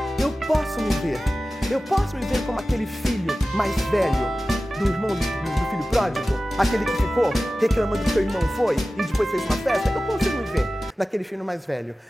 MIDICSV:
0, 0, Header, 1, 5, 480
1, 0, Start_track
1, 0, Key_signature, 0, "major"
1, 0, Tempo, 358209
1, 729, Time_signature, 4, 2, 24, 8
1, 14611, End_track
2, 0, Start_track
2, 0, Title_t, "Pedal steel guitar"
2, 0, Program_c, 0, 26
2, 0, Note_on_c, 0, 72, 85
2, 64, Note_off_c, 0, 72, 0
2, 64, Note_on_c, 0, 71, 85
2, 223, Note_off_c, 0, 71, 0
2, 560, Note_on_c, 0, 76, 80
2, 627, Note_off_c, 0, 76, 0
2, 727, Note_on_c, 0, 74, 89
2, 1201, Note_off_c, 0, 74, 0
2, 1217, Note_on_c, 0, 74, 79
2, 1300, Note_off_c, 0, 74, 0
2, 1537, Note_on_c, 0, 71, 70
2, 3171, Note_off_c, 0, 71, 0
2, 3171, Note_on_c, 0, 69, 70
2, 4048, Note_off_c, 0, 69, 0
2, 4406, Note_on_c, 0, 74, 88
2, 4473, Note_off_c, 0, 74, 0
2, 4596, Note_on_c, 0, 72, 88
2, 5052, Note_off_c, 0, 72, 0
2, 5068, Note_on_c, 0, 72, 88
2, 5550, Note_on_c, 0, 76, 97
2, 5556, Note_off_c, 0, 72, 0
2, 6012, Note_off_c, 0, 76, 0
2, 6017, Note_on_c, 0, 74, 89
2, 6101, Note_off_c, 0, 74, 0
2, 6310, Note_on_c, 0, 76, 95
2, 6974, Note_off_c, 0, 76, 0
2, 6979, Note_on_c, 0, 74, 87
2, 7286, Note_on_c, 0, 72, 84
2, 7298, Note_off_c, 0, 74, 0
2, 7892, Note_off_c, 0, 72, 0
2, 8257, Note_on_c, 0, 74, 91
2, 8324, Note_off_c, 0, 74, 0
2, 8403, Note_on_c, 0, 71, 85
2, 8863, Note_off_c, 0, 71, 0
2, 8879, Note_on_c, 0, 71, 80
2, 9196, Note_on_c, 0, 74, 86
2, 9208, Note_off_c, 0, 71, 0
2, 9359, Note_off_c, 0, 74, 0
2, 9365, Note_on_c, 0, 76, 93
2, 9756, Note_off_c, 0, 76, 0
2, 9800, Note_on_c, 0, 73, 65
2, 9840, Note_off_c, 0, 73, 0
2, 9846, Note_on_c, 0, 74, 92
2, 10298, Note_off_c, 0, 74, 0
2, 10303, Note_on_c, 0, 76, 91
2, 10766, Note_off_c, 0, 76, 0
2, 10780, Note_on_c, 0, 74, 88
2, 10869, Note_off_c, 0, 74, 0
2, 11096, Note_on_c, 0, 71, 81
2, 11715, Note_off_c, 0, 71, 0
2, 12052, Note_on_c, 0, 74, 85
2, 12119, Note_off_c, 0, 74, 0
2, 12216, Note_on_c, 0, 72, 87
2, 12674, Note_off_c, 0, 72, 0
2, 12690, Note_on_c, 0, 72, 79
2, 12780, Note_off_c, 0, 72, 0
2, 12993, Note_on_c, 0, 74, 84
2, 13163, Note_off_c, 0, 74, 0
2, 13168, Note_on_c, 0, 76, 88
2, 13657, Note_off_c, 0, 76, 0
2, 13663, Note_on_c, 0, 74, 86
2, 13971, Note_off_c, 0, 74, 0
2, 13976, Note_on_c, 0, 76, 92
2, 14611, Note_off_c, 0, 76, 0
2, 14611, End_track
3, 0, Start_track
3, 0, Title_t, "Steel-string acoustic guitar"
3, 0, Program_c, 1, 25
3, 0, Note_on_c, 1, 43, 64
3, 0, Note_on_c, 1, 64, 45
3, 0, Note_on_c, 1, 67, 61
3, 216, Note_off_c, 1, 43, 0
3, 245, Note_on_c, 1, 55, 63
3, 693, Note_off_c, 1, 55, 0
3, 732, Note_off_c, 1, 64, 0
3, 734, Note_on_c, 1, 43, 70
3, 1052, Note_on_c, 1, 62, 56
3, 1177, Note_off_c, 1, 43, 0
3, 1207, Note_on_c, 1, 55, 58
3, 1537, Note_off_c, 1, 62, 0
3, 1542, Note_on_c, 1, 62, 53
3, 1654, Note_off_c, 1, 55, 0
3, 1698, Note_on_c, 1, 50, 62
3, 2140, Note_off_c, 1, 50, 0
3, 2177, Note_on_c, 1, 55, 65
3, 2620, Note_off_c, 1, 55, 0
3, 2642, Note_on_c, 1, 43, 66
3, 2959, Note_off_c, 1, 62, 0
3, 2975, Note_on_c, 1, 62, 55
3, 3093, Note_off_c, 1, 43, 0
3, 3143, Note_on_c, 1, 55, 55
3, 3448, Note_off_c, 1, 62, 0
3, 3469, Note_on_c, 1, 62, 52
3, 3584, Note_off_c, 1, 55, 0
3, 3624, Note_on_c, 1, 50, 58
3, 4065, Note_off_c, 1, 50, 0
3, 4099, Note_on_c, 1, 55, 61
3, 4299, Note_off_c, 1, 67, 0
3, 4543, Note_off_c, 1, 55, 0
3, 4587, Note_off_c, 1, 62, 0
3, 4589, Note_on_c, 1, 48, 68
3, 4888, Note_on_c, 1, 64, 54
3, 5028, Note_off_c, 1, 48, 0
3, 5077, Note_on_c, 1, 55, 56
3, 5386, Note_on_c, 1, 67, 62
3, 5512, Note_off_c, 1, 55, 0
3, 5539, Note_on_c, 1, 43, 58
3, 5984, Note_off_c, 1, 43, 0
3, 6025, Note_on_c, 1, 55, 65
3, 6467, Note_off_c, 1, 55, 0
3, 6478, Note_off_c, 1, 64, 0
3, 6512, Note_on_c, 1, 48, 63
3, 6819, Note_on_c, 1, 64, 54
3, 6951, Note_off_c, 1, 48, 0
3, 6994, Note_on_c, 1, 55, 63
3, 7313, Note_off_c, 1, 67, 0
3, 7319, Note_on_c, 1, 67, 60
3, 7432, Note_off_c, 1, 55, 0
3, 7460, Note_on_c, 1, 43, 59
3, 7905, Note_off_c, 1, 43, 0
3, 7941, Note_on_c, 1, 47, 63
3, 8237, Note_off_c, 1, 47, 0
3, 8243, Note_on_c, 1, 45, 58
3, 8401, Note_off_c, 1, 45, 0
3, 8404, Note_off_c, 1, 64, 0
3, 8406, Note_on_c, 1, 43, 67
3, 8724, Note_on_c, 1, 62, 57
3, 8859, Note_off_c, 1, 43, 0
3, 8889, Note_on_c, 1, 55, 59
3, 9207, Note_off_c, 1, 67, 0
3, 9212, Note_on_c, 1, 71, 64
3, 9340, Note_off_c, 1, 55, 0
3, 9358, Note_on_c, 1, 50, 60
3, 9815, Note_off_c, 1, 50, 0
3, 9852, Note_on_c, 1, 55, 63
3, 10302, Note_off_c, 1, 55, 0
3, 10320, Note_off_c, 1, 71, 0
3, 10328, Note_on_c, 1, 43, 69
3, 10633, Note_off_c, 1, 62, 0
3, 10649, Note_on_c, 1, 62, 56
3, 10779, Note_off_c, 1, 43, 0
3, 10801, Note_on_c, 1, 55, 59
3, 11098, Note_off_c, 1, 62, 0
3, 11114, Note_on_c, 1, 62, 56
3, 11256, Note_off_c, 1, 55, 0
3, 11268, Note_on_c, 1, 50, 63
3, 11729, Note_off_c, 1, 50, 0
3, 11764, Note_on_c, 1, 55, 64
3, 12216, Note_off_c, 1, 55, 0
3, 12250, Note_off_c, 1, 62, 0
3, 12258, Note_on_c, 1, 43, 70
3, 12568, Note_on_c, 1, 64, 55
3, 12703, Note_off_c, 1, 43, 0
3, 12732, Note_on_c, 1, 55, 56
3, 13062, Note_on_c, 1, 67, 62
3, 13180, Note_off_c, 1, 55, 0
3, 13205, Note_on_c, 1, 43, 61
3, 13655, Note_off_c, 1, 43, 0
3, 13679, Note_on_c, 1, 55, 61
3, 14132, Note_off_c, 1, 55, 0
3, 14154, Note_off_c, 1, 64, 0
3, 14163, Note_on_c, 1, 43, 68
3, 14498, Note_on_c, 1, 64, 59
3, 14611, Note_off_c, 1, 43, 0
3, 14611, Note_off_c, 1, 64, 0
3, 14611, Note_off_c, 1, 67, 0
3, 14611, End_track
4, 0, Start_track
4, 0, Title_t, "Upright bass"
4, 0, Program_c, 2, 32
4, 0, Note_on_c, 2, 36, 81
4, 553, Note_off_c, 2, 36, 0
4, 736, Note_on_c, 2, 31, 86
4, 1519, Note_off_c, 2, 31, 0
4, 1696, Note_on_c, 2, 38, 81
4, 2480, Note_off_c, 2, 38, 0
4, 2652, Note_on_c, 2, 31, 88
4, 3439, Note_off_c, 2, 31, 0
4, 3611, Note_on_c, 2, 38, 79
4, 4398, Note_off_c, 2, 38, 0
4, 4569, Note_on_c, 2, 36, 80
4, 5358, Note_off_c, 2, 36, 0
4, 5538, Note_on_c, 2, 31, 82
4, 6324, Note_off_c, 2, 31, 0
4, 6501, Note_on_c, 2, 36, 83
4, 7286, Note_off_c, 2, 36, 0
4, 7465, Note_on_c, 2, 31, 77
4, 8249, Note_off_c, 2, 31, 0
4, 8424, Note_on_c, 2, 31, 82
4, 9208, Note_off_c, 2, 31, 0
4, 9373, Note_on_c, 2, 38, 80
4, 10161, Note_off_c, 2, 38, 0
4, 10333, Note_on_c, 2, 31, 86
4, 11121, Note_off_c, 2, 31, 0
4, 11289, Note_on_c, 2, 38, 79
4, 12078, Note_off_c, 2, 38, 0
4, 12247, Note_on_c, 2, 31, 89
4, 13036, Note_off_c, 2, 31, 0
4, 13207, Note_on_c, 2, 36, 78
4, 13994, Note_off_c, 2, 36, 0
4, 14171, Note_on_c, 2, 31, 83
4, 14611, Note_off_c, 2, 31, 0
4, 14611, End_track
5, 0, Start_track
5, 0, Title_t, "Drums"
5, 79, Note_on_c, 9, 38, 30
5, 213, Note_off_c, 9, 38, 0
5, 248, Note_on_c, 9, 36, 83
5, 252, Note_on_c, 9, 38, 103
5, 252, Note_on_c, 9, 44, 78
5, 382, Note_off_c, 9, 36, 0
5, 386, Note_off_c, 9, 38, 0
5, 386, Note_off_c, 9, 44, 0
5, 563, Note_on_c, 9, 38, 32
5, 646, Note_off_c, 9, 38, 0
5, 646, Note_on_c, 9, 38, 28
5, 733, Note_on_c, 9, 36, 102
5, 736, Note_off_c, 9, 38, 0
5, 736, Note_on_c, 9, 38, 34
5, 867, Note_off_c, 9, 36, 0
5, 870, Note_off_c, 9, 38, 0
5, 1041, Note_on_c, 9, 38, 33
5, 1126, Note_off_c, 9, 38, 0
5, 1126, Note_on_c, 9, 38, 32
5, 1207, Note_off_c, 9, 38, 0
5, 1207, Note_on_c, 9, 38, 99
5, 1207, Note_on_c, 9, 44, 80
5, 1210, Note_on_c, 9, 36, 77
5, 1341, Note_off_c, 9, 38, 0
5, 1341, Note_off_c, 9, 44, 0
5, 1344, Note_off_c, 9, 36, 0
5, 1526, Note_on_c, 9, 38, 32
5, 1660, Note_off_c, 9, 38, 0
5, 1693, Note_on_c, 9, 36, 100
5, 1693, Note_on_c, 9, 38, 32
5, 1827, Note_off_c, 9, 36, 0
5, 1827, Note_off_c, 9, 38, 0
5, 2005, Note_on_c, 9, 38, 29
5, 2139, Note_off_c, 9, 38, 0
5, 2170, Note_on_c, 9, 36, 80
5, 2171, Note_on_c, 9, 38, 103
5, 2171, Note_on_c, 9, 44, 77
5, 2304, Note_off_c, 9, 36, 0
5, 2305, Note_off_c, 9, 38, 0
5, 2305, Note_off_c, 9, 44, 0
5, 2477, Note_on_c, 9, 38, 33
5, 2563, Note_off_c, 9, 38, 0
5, 2563, Note_on_c, 9, 38, 30
5, 2646, Note_off_c, 9, 38, 0
5, 2646, Note_on_c, 9, 38, 34
5, 2650, Note_on_c, 9, 36, 102
5, 2780, Note_off_c, 9, 38, 0
5, 2784, Note_off_c, 9, 36, 0
5, 2959, Note_on_c, 9, 38, 32
5, 3043, Note_off_c, 9, 38, 0
5, 3043, Note_on_c, 9, 38, 30
5, 3124, Note_off_c, 9, 38, 0
5, 3124, Note_on_c, 9, 38, 97
5, 3124, Note_on_c, 9, 44, 80
5, 3129, Note_on_c, 9, 36, 80
5, 3258, Note_off_c, 9, 38, 0
5, 3258, Note_off_c, 9, 44, 0
5, 3263, Note_off_c, 9, 36, 0
5, 3440, Note_on_c, 9, 38, 30
5, 3574, Note_off_c, 9, 38, 0
5, 3605, Note_on_c, 9, 38, 33
5, 3608, Note_on_c, 9, 36, 101
5, 3739, Note_off_c, 9, 38, 0
5, 3742, Note_off_c, 9, 36, 0
5, 3917, Note_on_c, 9, 38, 28
5, 4051, Note_off_c, 9, 38, 0
5, 4083, Note_on_c, 9, 38, 99
5, 4083, Note_on_c, 9, 44, 82
5, 4086, Note_on_c, 9, 36, 81
5, 4217, Note_off_c, 9, 38, 0
5, 4217, Note_off_c, 9, 44, 0
5, 4220, Note_off_c, 9, 36, 0
5, 4394, Note_on_c, 9, 38, 50
5, 4528, Note_off_c, 9, 38, 0
5, 4562, Note_on_c, 9, 38, 34
5, 4562, Note_on_c, 9, 49, 93
5, 4568, Note_on_c, 9, 36, 105
5, 4696, Note_off_c, 9, 38, 0
5, 4696, Note_off_c, 9, 49, 0
5, 4702, Note_off_c, 9, 36, 0
5, 4883, Note_on_c, 9, 38, 33
5, 4966, Note_off_c, 9, 38, 0
5, 4966, Note_on_c, 9, 38, 30
5, 5049, Note_off_c, 9, 38, 0
5, 5049, Note_on_c, 9, 38, 99
5, 5049, Note_on_c, 9, 44, 77
5, 5051, Note_on_c, 9, 36, 84
5, 5183, Note_off_c, 9, 38, 0
5, 5183, Note_off_c, 9, 44, 0
5, 5185, Note_off_c, 9, 36, 0
5, 5370, Note_on_c, 9, 38, 34
5, 5504, Note_off_c, 9, 38, 0
5, 5536, Note_on_c, 9, 36, 101
5, 5540, Note_on_c, 9, 38, 34
5, 5670, Note_off_c, 9, 36, 0
5, 5674, Note_off_c, 9, 38, 0
5, 5861, Note_on_c, 9, 38, 32
5, 5995, Note_off_c, 9, 38, 0
5, 6020, Note_on_c, 9, 36, 82
5, 6028, Note_on_c, 9, 38, 106
5, 6028, Note_on_c, 9, 44, 84
5, 6154, Note_off_c, 9, 36, 0
5, 6162, Note_off_c, 9, 38, 0
5, 6162, Note_off_c, 9, 44, 0
5, 6338, Note_on_c, 9, 38, 32
5, 6416, Note_off_c, 9, 38, 0
5, 6416, Note_on_c, 9, 38, 30
5, 6499, Note_on_c, 9, 36, 100
5, 6502, Note_off_c, 9, 38, 0
5, 6502, Note_on_c, 9, 38, 34
5, 6633, Note_off_c, 9, 36, 0
5, 6636, Note_off_c, 9, 38, 0
5, 6814, Note_on_c, 9, 38, 31
5, 6905, Note_off_c, 9, 38, 0
5, 6905, Note_on_c, 9, 38, 30
5, 6981, Note_on_c, 9, 36, 77
5, 6983, Note_off_c, 9, 38, 0
5, 6983, Note_on_c, 9, 38, 99
5, 6983, Note_on_c, 9, 44, 79
5, 7115, Note_off_c, 9, 36, 0
5, 7117, Note_off_c, 9, 38, 0
5, 7117, Note_off_c, 9, 44, 0
5, 7297, Note_on_c, 9, 38, 34
5, 7381, Note_off_c, 9, 38, 0
5, 7381, Note_on_c, 9, 38, 32
5, 7462, Note_on_c, 9, 36, 103
5, 7464, Note_off_c, 9, 38, 0
5, 7464, Note_on_c, 9, 38, 32
5, 7596, Note_off_c, 9, 36, 0
5, 7598, Note_off_c, 9, 38, 0
5, 7774, Note_on_c, 9, 38, 29
5, 7908, Note_off_c, 9, 38, 0
5, 7940, Note_on_c, 9, 36, 82
5, 7941, Note_on_c, 9, 38, 103
5, 7941, Note_on_c, 9, 44, 80
5, 8074, Note_off_c, 9, 36, 0
5, 8075, Note_off_c, 9, 38, 0
5, 8075, Note_off_c, 9, 44, 0
5, 8252, Note_on_c, 9, 38, 33
5, 8334, Note_off_c, 9, 38, 0
5, 8334, Note_on_c, 9, 38, 30
5, 8419, Note_off_c, 9, 38, 0
5, 8419, Note_on_c, 9, 36, 104
5, 8419, Note_on_c, 9, 38, 33
5, 8553, Note_off_c, 9, 36, 0
5, 8553, Note_off_c, 9, 38, 0
5, 8731, Note_on_c, 9, 38, 31
5, 8813, Note_off_c, 9, 38, 0
5, 8813, Note_on_c, 9, 38, 33
5, 8893, Note_off_c, 9, 38, 0
5, 8893, Note_on_c, 9, 38, 100
5, 8893, Note_on_c, 9, 44, 81
5, 8897, Note_on_c, 9, 36, 83
5, 9027, Note_off_c, 9, 38, 0
5, 9027, Note_off_c, 9, 44, 0
5, 9031, Note_off_c, 9, 36, 0
5, 9205, Note_on_c, 9, 38, 35
5, 9290, Note_off_c, 9, 38, 0
5, 9290, Note_on_c, 9, 38, 32
5, 9373, Note_off_c, 9, 38, 0
5, 9373, Note_on_c, 9, 38, 33
5, 9374, Note_on_c, 9, 36, 103
5, 9507, Note_off_c, 9, 38, 0
5, 9508, Note_off_c, 9, 36, 0
5, 9682, Note_on_c, 9, 38, 30
5, 9816, Note_off_c, 9, 38, 0
5, 9846, Note_on_c, 9, 38, 104
5, 9846, Note_on_c, 9, 44, 83
5, 9851, Note_on_c, 9, 36, 80
5, 9980, Note_off_c, 9, 38, 0
5, 9980, Note_off_c, 9, 44, 0
5, 9985, Note_off_c, 9, 36, 0
5, 10159, Note_on_c, 9, 38, 32
5, 10293, Note_off_c, 9, 38, 0
5, 10324, Note_on_c, 9, 38, 33
5, 10328, Note_on_c, 9, 36, 106
5, 10458, Note_off_c, 9, 38, 0
5, 10462, Note_off_c, 9, 36, 0
5, 10636, Note_on_c, 9, 38, 33
5, 10727, Note_off_c, 9, 38, 0
5, 10727, Note_on_c, 9, 38, 31
5, 10810, Note_on_c, 9, 36, 79
5, 10814, Note_off_c, 9, 38, 0
5, 10814, Note_on_c, 9, 38, 106
5, 10814, Note_on_c, 9, 44, 79
5, 10944, Note_off_c, 9, 36, 0
5, 10948, Note_off_c, 9, 38, 0
5, 10948, Note_off_c, 9, 44, 0
5, 11121, Note_on_c, 9, 38, 31
5, 11255, Note_off_c, 9, 38, 0
5, 11285, Note_on_c, 9, 38, 33
5, 11286, Note_on_c, 9, 36, 98
5, 11419, Note_off_c, 9, 38, 0
5, 11420, Note_off_c, 9, 36, 0
5, 11443, Note_on_c, 9, 38, 30
5, 11577, Note_off_c, 9, 38, 0
5, 11599, Note_on_c, 9, 38, 31
5, 11733, Note_off_c, 9, 38, 0
5, 11754, Note_on_c, 9, 38, 102
5, 11754, Note_on_c, 9, 44, 79
5, 11762, Note_on_c, 9, 36, 79
5, 11888, Note_off_c, 9, 38, 0
5, 11888, Note_off_c, 9, 44, 0
5, 11896, Note_off_c, 9, 36, 0
5, 12072, Note_on_c, 9, 38, 32
5, 12206, Note_off_c, 9, 38, 0
5, 12244, Note_on_c, 9, 38, 33
5, 12245, Note_on_c, 9, 36, 98
5, 12378, Note_off_c, 9, 38, 0
5, 12379, Note_off_c, 9, 36, 0
5, 12554, Note_on_c, 9, 38, 31
5, 12645, Note_off_c, 9, 38, 0
5, 12645, Note_on_c, 9, 38, 32
5, 12725, Note_on_c, 9, 36, 80
5, 12728, Note_off_c, 9, 38, 0
5, 12728, Note_on_c, 9, 38, 101
5, 12728, Note_on_c, 9, 44, 85
5, 12859, Note_off_c, 9, 36, 0
5, 12862, Note_off_c, 9, 38, 0
5, 12862, Note_off_c, 9, 44, 0
5, 13037, Note_on_c, 9, 38, 32
5, 13125, Note_off_c, 9, 38, 0
5, 13125, Note_on_c, 9, 38, 30
5, 13202, Note_off_c, 9, 38, 0
5, 13202, Note_on_c, 9, 38, 33
5, 13204, Note_on_c, 9, 36, 105
5, 13336, Note_off_c, 9, 38, 0
5, 13338, Note_off_c, 9, 36, 0
5, 13519, Note_on_c, 9, 38, 31
5, 13653, Note_off_c, 9, 38, 0
5, 13687, Note_on_c, 9, 36, 77
5, 13692, Note_on_c, 9, 38, 105
5, 13692, Note_on_c, 9, 44, 81
5, 13821, Note_off_c, 9, 36, 0
5, 13826, Note_off_c, 9, 38, 0
5, 13826, Note_off_c, 9, 44, 0
5, 14003, Note_on_c, 9, 38, 34
5, 14137, Note_off_c, 9, 38, 0
5, 14169, Note_on_c, 9, 36, 99
5, 14172, Note_on_c, 9, 38, 35
5, 14303, Note_off_c, 9, 36, 0
5, 14306, Note_off_c, 9, 38, 0
5, 14484, Note_on_c, 9, 38, 32
5, 14568, Note_off_c, 9, 38, 0
5, 14568, Note_on_c, 9, 38, 30
5, 14611, Note_off_c, 9, 38, 0
5, 14611, End_track
0, 0, End_of_file